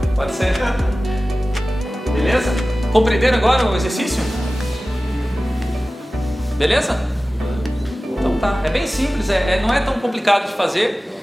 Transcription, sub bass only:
X:1
M:4/4
L:1/16
Q:1/4=118
K:Bm
V:1 name="Sub bass" clef=bass
G,,,3 F,,,4 G,,,8- G,,, | B,,,3 A,,,4 B,,,8- B,,, | B,,,2 B,,,4 B,,,8- B,,,2 | B,,,2 B,,,4 B,,,8- B,,,2 |
F,,,2 F,,,4 F,,,8- F,,,2 |]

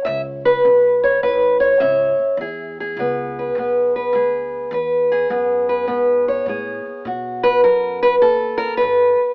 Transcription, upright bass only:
X:1
M:4/4
L:1/8
Q:"Swing" 1/4=103
K:E
V:1 name="Upright bass" clef=bass
C,,2 B,,,2 A,,,2 C,, z | E,,2 C,,2 B,,,2 =D,,2 | E,,2 F,,2 G,,2 A,, z | B,,2 F,,2 D,,2 G,,, z |]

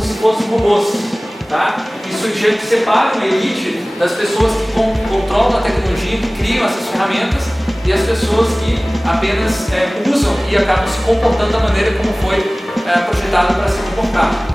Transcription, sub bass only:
X:1
M:4/4
L:1/8
Q:1/4=165
K:Gm
V:1 name="Sub bass" clef=bass
z8 | z8 | z8 | G,,,2 D,,, F,,, G,,, G,,,3- |
G,,,2 D,,, F,,, z4 | D,,2 A,,, C,, D,, D,,3- | D,,2 A,,, C,, A,,, z3 | C,,2 G,,, B,,, C,, C,,3- |
C,,2 G,,, B,,, z4 | F,,,2 C,, E,,, F,,, F,,,3 |]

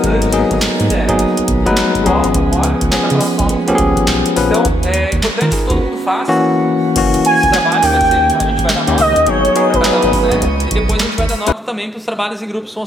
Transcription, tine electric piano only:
X:1
M:4/4
L:1/16
Q:"Swing 16ths" 1/4=104
K:G#dor
V:1 name="Tine electric piano"
[F,B,DA]2 [F,A,B,DG]4- [F,A,B,DG] [F,B,DG]4 [F,B,DB]3 [E,B,CG]2- | [E,B,CG]4 [E,B,CG]4- [E,B,CG] [E,B,C=G^G]4- [E,B,C=G^G] [E,B,CB]2 | z4 z [EA] [DG] [CF]2 z2 [=E,A,CF]4- [E,A,CF] | [K:G#m] [E,A,CF]6 [D,A,C=G]6- [D,A,CG] [D,A,CG]3 |
[F,B,DG]2 [F,B,DG]2 [F,B,DG]4 z6 z [G,CEB] |]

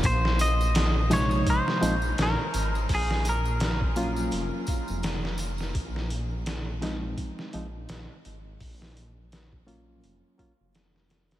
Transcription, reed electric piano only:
X:1
M:4/4
L:1/8
Q:"Swing 16ths" 1/4=84
K:Fphr
V:1 name="Reed electric piano"
z3 [C,F,A,E]2 [F,A,CE] z2 | z3 [G,B,DF]2 z3 | z3 [F,A,CE]2 [F,A,CE] z2 | z3 [G,B,DF]2 [G,B,DF] z2 |]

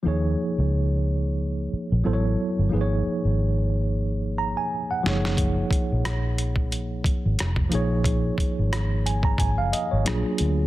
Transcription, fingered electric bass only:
X:1
M:4/4
L:1/16
Q:"Swing 16ths" 1/4=90
K:Ebm
V:1 name="Fingered electric bass" clef=bass
E,,2 z D,,6- D,, z B,,, =A,,,2 z =G,,, | A,,,2 z A,,,8 z3 G,,,2- | G,,,2 z B,,,6- B,,, z A,,, F,,,2 B,,,2- | B,,,2 z A,,,4- A,,, A,,, G,,, z A,,, B,,, z =D,,2 |]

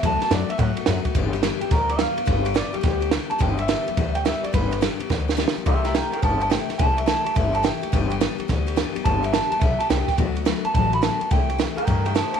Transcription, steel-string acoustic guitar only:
X:1
M:4/4
L:1/8
Q:"Swing" 1/4=212
K:G
V:1 name="Steel-string acoustic guitar"
[D,F,A,B,F] [A,B,F] [D,F,A,B,F] [A,B,F] [F,A,B,F] [A,B,F] [D,F,A,B,F] [A,B,F] | [G,,D,E,G,B,G] [E,G,B,G] [G,,D,E,G,B,G] [E,G,B,G] [E,G,B,G] [E,G,B,G] [G,,D,E,G,B,G] [E,G,B,G] | [G,,D,E,G,B,G] [E,G,B,G] [G,,D,E,G,B,G] [E,G,B,G] [E,G,B,G] [E,G,B,G] [G,,D,E,G,B,G] [E,G,B,G] | [G,,D,E,G,B,G] [E,G,B,G] [G,,D,E,G,B,G] [E,G,B,G] [E,G,B,G] [E,G,B,G] [G,,D,E,G,B,G] [E,G,B,G] |
[G,,D,E,G,B,G] [E,G,B,G] [G,,D,E,G,B,G] [E,G,B,G] [E,G,B,G] [E,G,B,G] [G,,D,E,G,B,G] [E,G,B,G] | [C,E,A,EG] [A,EG] [C,E,A,EG] [A,EG] [E,A,EG] [A,EG] [C,E,A,EG] [A,EG] | [C,E,A,EG] [A,EG] [C,E,A,EG] [A,EG] [E,A,EG] [A,EG] [C,E,A,EG] [A,EG] | [G,,D,E,G,B,G] [E,G,B,G] [G,,D,E,G,B,G] [E,G,B,G] [E,G,B,G] [E,G,B,G] [G,,D,E,G,B,G] [E,G,B,G] |
[G,,D,E,G,B,G] [E,G,B,G] [G,,D,E,G,B,G] [E,G,B,G] [E,G,B,G] [E,G,B,G] [G,,D,E,G,B,G] [E,G,B,G] | [D,F,A,B,F] [A,B,F] [D,F,A,B,F] [A,B,F] [F,A,B,F] [A,B,F] [D,F,A,B,F] [A,B,F] | [C,E,A,EG] [A,EG] [C,E,A,EG] [EG] [E,A,EG] [A,EG] [C,E,A,EG] [A,EG] |]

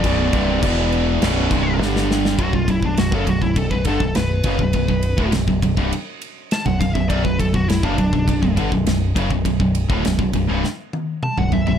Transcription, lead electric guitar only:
X:1
M:4/4
L:1/16
Q:1/4=102
K:Bm
V:1 name="Lead electric guitar"
d12 z4 | F ^E =E D F A F E A B A2 B4- | B4 z8 a f ^e =e | d B A F E D D4 z6 |
z12 a f e e |]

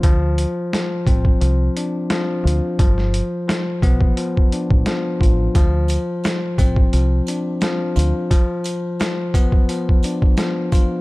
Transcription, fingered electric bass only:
X:1
M:4/4
L:1/16
Q:"Swing 16ths" 1/4=87
K:Ddor
V:1 name="Fingered electric bass" clef=bass
D,,3 z3 A,,,2 C,,2 z4 D,, z | G,,,3 z3 B,,,2 z3 A,,, z2 A,,,2 | D,,3 z3 A,,,2 C,,2 z4 D,, z | z16 |]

